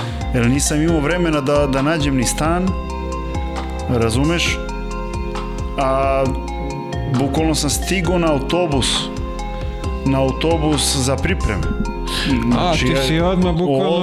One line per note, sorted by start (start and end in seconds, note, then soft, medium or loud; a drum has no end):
0.00 0.11 A#2 loud
0.00 0.87 C#3 medium
0.00 0.87 A#3 medium
0.00 2.63 F4 medium
0.00 8.01 C5 loud
0.00 0.18 F5 medium
0.10 0.21 C#2 loud
0.21 0.53 A#1 loud
0.21 0.63 G5 medium
0.21 kick loud
0.21 closed hi-hat medium
0.43 closed hi-hat medium
0.55 0.87 A#1 loud
0.55 kick medium
0.66 0.84 F5 medium
0.66 open hi-hat medium
0.86 1.12 F1 loud
0.86 6.22 C3 medium
0.86 1.08 F3 loud
0.86 1.09 G#3 medium
0.86 2.66 G#3 medium
0.86 1.09 C4 medium
0.86 1.10 F4 medium
0.86 1.06 F6 medium
0.86 kick loud
0.86 closed hi-hat medium
0.90 1.10 G#4 loud
1.11 1.32 G#1 medium
1.11 1.29 A#5 medium
1.11 closed hi-hat medium
1.20 1.49 F3 medium
1.20 1.50 G#3 medium
1.20 1.50 C4 medium
1.20 1.51 F4 medium
1.24 1.51 G#4 medium
1.33 1.51 C6 medium
1.33 closed hi-hat medium
1.55 1.77 F1 loud
1.55 1.73 A#5 medium
1.55 kick loud
1.55 closed hi-hat medium
1.65 2.22 F3 medium
1.65 2.23 G#3 medium
1.65 2.23 C4 medium
1.65 2.24 F4 medium
1.69 2.24 G#4 medium
1.78 2.20 C6 medium
1.78 clap loud
1.78 closed hi-hat medium
2.00 2.43 F1 loud
2.00 kick loud
2.00 closed hi-hat medium
2.22 2.40 G#5 medium
2.22 closed hi-hat medium
2.45 2.66 F1 loud
2.45 kick medium
2.65 3.14 C2 loud
2.65 2.87 E3 loud
2.65 2.88 G3 medium
2.65 4.45 G3 medium
2.65 2.88 C4 medium
2.65 4.45 E4 medium
2.65 2.89 E4 medium
2.65 2.85 C6 loud
2.65 kick loud
2.65 closed hi-hat medium
2.69 2.90 G4 loud
2.90 3.08 A#5 medium
2.90 closed hi-hat medium
2.99 3.28 E3 medium
2.99 3.29 G3 medium
2.99 3.29 C4 medium
2.99 3.30 E4 medium
3.03 3.30 A#4 medium
3.12 3.33 A#1 loud
3.12 3.30 C6 medium
3.12 closed hi-hat medium
3.35 3.81 C2 loud
3.35 3.53 G#5 medium
3.35 kick loud
3.35 closed hi-hat medium
3.44 4.01 E3 medium
3.44 4.02 G3 medium
3.44 4.02 C4 medium
3.44 4.03 E4 medium
3.48 4.03 A#4 medium
3.57 4.20 G5 medium
3.57 clap loud
3.57 closed hi-hat medium
3.79 4.11 E2 loud
3.79 closed hi-hat medium
4.02 closed hi-hat medium
4.13 4.45 C2 loud
4.13 kick medium
4.23 4.42 C6 medium
4.23 open hi-hat medium
4.44 5.11 F1 loud
4.44 4.67 F3 loud
4.44 4.67 G#3 medium
4.44 6.24 G#3 medium
4.44 4.68 C4 medium
4.44 8.01 F4 medium
4.44 4.68 F4 loud
4.44 4.64 F6 medium
4.44 kick loud
4.44 closed hi-hat medium
4.48 4.69 G#4 loud
4.69 4.87 A#5 medium
4.69 closed hi-hat medium
4.78 5.07 F3 medium
4.78 5.08 G#3 medium
4.78 5.08 C4 medium
4.78 5.09 F4 medium
4.82 5.09 G#4 medium
4.91 5.09 C6 medium
4.91 closed hi-hat medium
5.14 5.57 F1 loud
5.14 5.32 A#5 medium
5.14 kick loud
5.14 closed hi-hat medium
5.23 5.80 F3 medium
5.23 5.81 G#3 medium
5.23 5.81 C4 medium
5.23 5.82 F4 medium
5.27 5.82 G#4 medium
5.35 5.78 C6 medium
5.35 clap loud
5.35 closed hi-hat medium
5.58 5.82 F1 loud
5.58 kick loud
5.58 closed hi-hat medium
5.81 6.02 G#1 loud
5.81 5.99 G#5 medium
5.81 closed hi-hat medium
6.03 6.25 F1 loud
6.03 kick medium
6.23 6.69 A#1 loud
6.23 8.03 C#3 medium
6.23 6.46 F3 loud
6.23 6.46 A#3 medium
6.23 8.03 A#3 medium
6.23 6.47 C4 medium
6.23 6.47 C#4 medium
6.23 6.43 A#5 medium
6.23 kick loud
6.23 closed hi-hat medium
6.28 6.48 F4 loud
6.48 6.66 G#5 medium
6.48 closed hi-hat medium
6.57 6.86 F3 medium
6.57 6.87 A#3 medium
6.57 6.88 C4 medium
6.57 6.88 C#4 medium
6.61 6.89 G#4 medium
6.70 6.88 A#5 medium
6.70 closed hi-hat medium
6.92 7.28 A#2 loud
6.92 7.35 F5 medium
6.92 kick loud
6.92 closed hi-hat medium
7.02 7.59 F3 medium
7.02 7.60 A#3 medium
7.02 7.61 C4 medium
7.02 7.61 C#4 medium
7.06 7.62 G4 medium
7.15 clap loud
7.15 closed hi-hat medium
7.26 7.37 C#2 loud
7.37 7.70 A#1 loud
7.37 7.79 G5 medium
7.37 kick loud
7.37 closed hi-hat medium
7.60 closed hi-hat medium
7.71 8.03 A#1 loud
7.71 kick medium
7.82 8.00 F5 medium
7.82 open hi-hat medium
8.02 8.28 F1 loud
8.02 9.82 C3 medium
8.02 8.25 F3 loud
8.02 8.25 G#3 medium
8.02 9.82 G#3 medium
8.02 8.26 C4 medium
8.02 9.82 F4 medium
8.02 8.26 F4 medium
8.02 11.59 C5 medium
8.02 8.22 F6 medium
8.02 kick loud
8.02 closed hi-hat medium
8.06 8.27 G#4 loud
8.27 8.48 G#1 medium
8.27 8.45 A#5 medium
8.27 closed hi-hat medium
8.36 8.65 F3 medium
8.36 8.66 G#3 medium
8.36 8.67 C4 medium
8.36 8.67 F4 medium
8.40 8.68 G#4 medium
8.49 8.67 C6 medium
8.49 closed hi-hat medium
8.72 8.93 F1 loud
8.72 8.90 A#5 medium
8.72 kick loud
8.72 closed hi-hat medium
8.81 9.39 F3 medium
8.81 9.39 G#3 medium
8.81 9.40 C4 medium
8.81 9.40 F4 medium
8.85 9.41 G#4 medium
8.94 9.37 C6 medium
8.94 clap loud
8.94 closed hi-hat medium
9.17 9.60 F1 loud
9.17 kick loud
9.17 closed hi-hat medium
9.39 9.57 G#5 medium
9.39 closed hi-hat medium
9.61 9.83 F1 loud
9.61 kick medium
9.82 10.30 C2 loud
9.82 11.61 C3 medium
9.82 10.04 E3 loud
9.82 10.04 G3 medium
9.82 11.61 G3 medium
9.82 10.05 C4 medium
9.82 11.61 E4 medium
9.82 10.05 E4 medium
9.82 10.02 C6 medium
9.82 kick loud
9.82 closed hi-hat medium
9.86 10.06 G4 loud
10.06 10.24 A#5 medium
10.06 closed hi-hat medium
10.15 10.45 E3 medium
10.15 10.45 G3 medium
10.15 10.46 C4 medium
10.15 10.46 E4 medium
10.20 10.47 A#4 medium
10.28 10.50 A#1 loud
10.28 10.46 C6 medium
10.28 closed hi-hat medium
10.51 10.97 C2 loud
10.51 10.69 G#5 medium
10.51 kick loud
10.51 closed hi-hat medium
10.60 11.18 E3 medium
10.60 11.18 G3 medium
10.60 11.19 C4 medium
10.60 11.19 E4 medium
10.64 11.20 A#4 medium
10.73 11.37 G5 medium
10.73 clap loud
10.73 closed hi-hat medium
10.96 11.28 E2 loud
10.96 closed hi-hat medium
11.18 closed hi-hat medium
11.29 11.61 C2 loud
11.29 kick medium
11.40 11.58 C6 medium
11.40 open hi-hat medium
11.61 12.27 F1 loud
11.61 13.40 C3 medium
11.61 11.83 F3 loud
11.61 11.84 G#3 medium
11.61 13.40 G#3 medium
11.61 11.84 C4 loud
11.61 13.40 F4 medium
11.61 11.85 F4 loud
11.61 13.55 C5 loud
11.61 11.81 F6 medium
11.61 kick loud
11.61 closed hi-hat medium
11.65 11.85 G#4 loud
11.85 12.03 A#5 medium
11.85 closed hi-hat medium
11.94 12.24 F3 medium
11.94 12.24 G#3 medium
11.94 12.25 C4 medium
11.94 12.25 F4 medium
11.98 12.26 G#4 medium
12.07 12.25 C6 medium
12.07 closed hi-hat medium
12.30 12.73 F1 loud
12.30 12.48 A#5 medium
12.30 kick loud
12.30 closed hi-hat medium
12.39 12.97 F3 medium
12.39 12.97 G#3 medium
12.39 12.98 C4 medium
12.39 12.98 F4 medium
12.43 12.99 G#4 medium
12.52 12.94 C6 medium
12.52 clap loud
12.52 closed hi-hat medium
12.75 12.99 F1 loud
12.75 kick loud
12.75 closed hi-hat medium
12.97 13.18 G#1 loud
12.97 13.15 G#5 medium
12.97 closed hi-hat medium
13.20 13.41 F1 loud
13.20 kick medium
13.40 13.55 A#1 loud
13.40 13.55 C#3 medium
13.40 13.55 F3 loud
13.40 13.55 A#3 medium
13.40 13.55 C4 loud
13.40 13.55 C#4 medium
13.40 13.55 F4 medium
13.40 13.55 A#5 medium
13.40 kick loud
13.40 closed hi-hat medium
13.44 13.55 F4 loud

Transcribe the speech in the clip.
jer nisam imao vremena da, da nađem ni stan, razumeš? A bukvalno sam stigao na autobus, na autobus za pripreme. A, ti si odmah bukvalno...